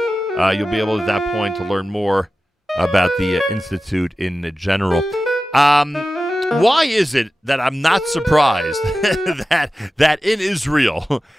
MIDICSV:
0, 0, Header, 1, 2, 480
1, 0, Start_track
1, 0, Tempo, 346220
1, 73, Time_signature, 3, 2, 24, 8
1, 12938, End_track
2, 0, Start_track
2, 0, Title_t, "Alto saxophone"
2, 0, Program_c, 0, 65
2, 108, Note_on_c, 0, 69, 81
2, 414, Note_on_c, 0, 66, 85
2, 435, Note_off_c, 0, 69, 0
2, 601, Note_on_c, 0, 62, 65
2, 622, Note_off_c, 0, 66, 0
2, 891, Note_on_c, 0, 65, 92
2, 912, Note_off_c, 0, 62, 0
2, 1066, Note_on_c, 0, 63, 67
2, 1087, Note_off_c, 0, 65, 0
2, 1347, Note_off_c, 0, 63, 0
2, 1362, Note_on_c, 0, 65, 89
2, 2428, Note_off_c, 0, 65, 0
2, 3729, Note_on_c, 0, 75, 82
2, 3938, Note_on_c, 0, 73, 78
2, 3959, Note_off_c, 0, 75, 0
2, 4204, Note_off_c, 0, 73, 0
2, 4212, Note_on_c, 0, 71, 89
2, 4414, Note_on_c, 0, 70, 85
2, 4435, Note_off_c, 0, 71, 0
2, 4698, Note_off_c, 0, 70, 0
2, 4713, Note_on_c, 0, 73, 94
2, 4812, Note_off_c, 0, 73, 0
2, 6800, Note_on_c, 0, 67, 84
2, 7070, Note_off_c, 0, 67, 0
2, 7113, Note_on_c, 0, 69, 82
2, 7266, Note_off_c, 0, 69, 0
2, 7292, Note_on_c, 0, 71, 88
2, 7463, Note_off_c, 0, 71, 0
2, 8240, Note_on_c, 0, 63, 93
2, 8545, Note_on_c, 0, 65, 90
2, 8566, Note_off_c, 0, 63, 0
2, 8729, Note_on_c, 0, 66, 93
2, 8750, Note_off_c, 0, 65, 0
2, 9015, Note_off_c, 0, 66, 0
2, 9022, Note_on_c, 0, 58, 86
2, 9124, Note_off_c, 0, 58, 0
2, 10953, Note_on_c, 0, 69, 74
2, 11138, Note_on_c, 0, 70, 82
2, 11158, Note_off_c, 0, 69, 0
2, 11422, Note_off_c, 0, 70, 0
2, 11431, Note_on_c, 0, 71, 81
2, 11620, Note_on_c, 0, 73, 77
2, 11641, Note_off_c, 0, 71, 0
2, 11904, Note_off_c, 0, 73, 0
2, 11915, Note_on_c, 0, 71, 82
2, 12092, Note_on_c, 0, 69, 81
2, 12113, Note_off_c, 0, 71, 0
2, 12381, Note_off_c, 0, 69, 0
2, 12397, Note_on_c, 0, 67, 79
2, 12571, Note_on_c, 0, 66, 87
2, 12591, Note_off_c, 0, 67, 0
2, 12861, Note_off_c, 0, 66, 0
2, 12875, Note_on_c, 0, 64, 78
2, 12938, Note_off_c, 0, 64, 0
2, 12938, End_track
0, 0, End_of_file